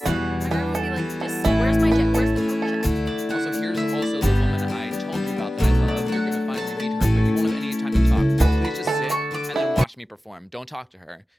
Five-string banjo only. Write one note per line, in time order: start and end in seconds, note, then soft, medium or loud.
0.05 0.51 F#4 loud
0.51 0.74 B4 medium
0.75 1.20 A4 medium
1.21 1.44 A4 medium
1.45 1.90 E4 loud
1.92 2.14 B4 medium
2.14 2.60 A4 medium
2.62 2.84 A4 medium
8.41 8.86 B4 medium
8.87 9.09 A4 medium
9.10 9.55 A4 medium
9.56 9.78 E4 medium
9.79 9.84 B4 medium